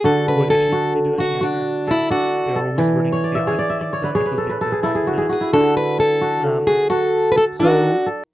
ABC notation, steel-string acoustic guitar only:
X:1
M:12/8
L:1/16
Q:3/8=87
K:Dlyd
V:1 name="Steel-string acoustic guitar"
A2 B2 A4 z2 F2 D4 E2 F4- F/2 z3/2 | z16 z6 G2 | A2 B2 A4 z2 G2 A3- A/2 B/2 A2 F4- F/2 z3/2 |]